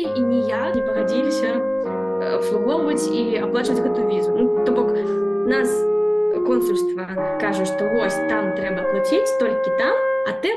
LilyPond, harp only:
\new Staff \with { instrumentName = "Harp" } { \time 4/4 \key aes \major \tempo 4 = 68 aes,4 <aes c' ees'>4 ges,4 <aes c' ees'>4 | f,4 <aes des' f'>2. | ees,4 <bes ees' g'>2. | }